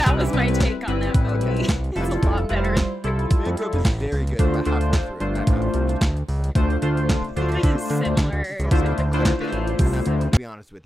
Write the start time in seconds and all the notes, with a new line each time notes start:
0.06 C2 G3 C4 E4 B4, kick, closed hi-hat
0.21 closed hi-hat
0.33 C2 G3 C4 E4 B4, closed hi-hat
0.48 closed hi-hat
0.60 kick, snare, clap, closed hi-hat
0.87 G1 G3 C4 E4 B4, closed hi-hat
1.03 closed hi-hat
1.14 A1, kick, closed hi-hat
1.29 closed hi-hat
1.41 B1, closed hi-hat
1.57 closed hi-hat
1.69 C2, kick, snare, clap, closed hi-hat
1.84 closed hi-hat
1.95 F1 G3 E4 F4 A4, open hi-hat
2.11 closed hi-hat
2.23 F1, kick, closed hi-hat
2.38 closed hi-hat
2.49 F1 G3 E4 F4 B4, closed hi-hat
2.56 C5
2.65 closed hi-hat
2.77 kick, snare, clap, closed hi-hat
3.03 C2 G3 E4 F4 A4, closed hi-hat
3.19 closed hi-hat
3.31 F2, kick, closed hi-hat
3.45 F2, closed hi-hat
3.57 closed hi-hat
3.73 F1, closed hi-hat
3.85 A1, kick, snare, clap, closed hi-hat
4.00 closed hi-hat
4.12 C#2, open hi-hat
4.27 closed hi-hat
4.38 D2 A3 D4 F4 C5, kick, closed hi-hat
4.54 closed hi-hat
4.65 D2 A3 D4 F4 C5, closed hi-hat
4.81 closed hi-hat
4.93 kick, snare, clap, closed hi-hat
5.20 G1 A3 D4 F4 C5, closed hi-hat
5.35 closed hi-hat
5.47 A1, kick, closed hi-hat
5.62 closed hi-hat
5.74 C2, closed hi-hat
5.89 closed hi-hat
6.01 D2, kick, snare, clap, closed hi-hat
6.17 closed hi-hat
6.28 C#2, open hi-hat
6.44 closed hi-hat
6.55 D2 A3 D4 F4 C5, kick, closed hi-hat
6.70 closed hi-hat
6.82 D2 A3 D4 F4 C5, closed hi-hat
6.97 closed hi-hat
7.09 kick, snare, clap, closed hi-hat
7.24 closed hi-hat
7.36 D2 A3 D4 F4 C5, closed hi-hat
7.52 closed hi-hat
7.63 D3, kick, closed hi-hat
7.78 closed hi-hat
7.90 D3, closed hi-hat
8.05 D2, closed hi-hat
8.17 D3, kick, snare, clap, closed hi-hat
8.33 D2, closed hi-hat
8.44 open hi-hat
8.59 C#2, closed hi-hat
8.71 D2 A3 D4 E4 F4 C5, kick, closed hi-hat
8.86 closed hi-hat
8.98 D2, closed hi-hat
9.13 A3 D4 E4 F4 C5, closed hi-hat
9.25 kick, snare, clap, closed hi-hat
9.40 A3 D4 E4 F4 B4
9.47 C5
9.53 A1, closed hi-hat
9.67 closed hi-hat
9.79 C2, kick, closed hi-hat
9.94 closed hi-hat
10.06 D2, closed hi-hat
10.21 closed hi-hat
10.33 F2, kick, snare, closed hi-hat